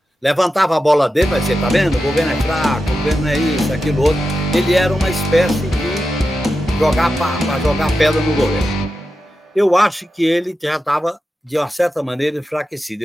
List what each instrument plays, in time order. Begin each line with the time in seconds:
1.21 fingered electric bass G1, distorted electric guitar G2 D3 G3, kick, ride
1.46 ride
1.69 fingered electric bass G1, distorted electric guitar G2 D3, snare, ride
1.92 fingered electric bass D2, distorted electric guitar D3 A3 D4, kick, ride
2.17 ride
2.39 fingered electric bass C2, distorted electric guitar C3 G3 C4, kick, ride
2.63 fingered electric bass G1, distorted electric guitar G2 D3, snare, ride
2.87 fingered electric bass G1, distorted electric guitar G2 D3 G3, kick, ride
3.11 fingered electric bass G1, distorted electric guitar G2 D3, kick, ride
3.34 fingered electric bass B1, distorted electric guitar B2 F#3 B3, ride
3.57 fingered electric bass G1, distorted electric guitar G2 D3, snare, ride
3.82 fingered electric bass G1, distorted electric guitar G2 D3, ride
4.05 fingered electric bass G1, distorted electric guitar G2 D3 G3, kick, ride
4.30 ride
4.53 fingered electric bass C2, distorted electric guitar C3 G3 C4, snare, ride
4.76 fingered electric bass G1, distorted electric guitar G2 D3, ride
5.00 fingered electric bass G1, distorted electric guitar G2 D3 G3, kick, ride
5.25 ride
5.48 fingered electric bass G1, distorted electric guitar G2 D3, snare, ride
5.72 fingered electric bass D2, distorted electric guitar D3 A3 D4, kick, ride
5.96 ride
6.20 fingered electric bass C2, distorted electric guitar C3 G3 C4, kick, ride
6.44 fingered electric bass G1, distorted electric guitar G2 D3, snare, ride
6.68 fingered electric bass G1, distorted electric guitar G2 D3 G3, kick, ride
6.91 fingered electric bass B1, distorted electric guitar B2 F#3 B3, kick, ride
7.15 fingered electric bass F2, distorted electric guitar F3 C4 F4, ride
7.40 fingered electric bass E2, distorted electric guitar E3 B3 E4, snare, ride
7.65 fingered electric bass G1, distorted electric guitar G2 D3 G3, kick, ride
7.88 fingered electric bass A1, distorted electric guitar A2 E3 A3, kick, ride
8.13 ride
8.36 fingered electric bass G1, distorted electric guitar G2 D3 G3, snare
8.60 fingered electric bass G1, overdriven electric guitar G2 D3, distorted electric guitar G3 B3 D4 B4, kick, crash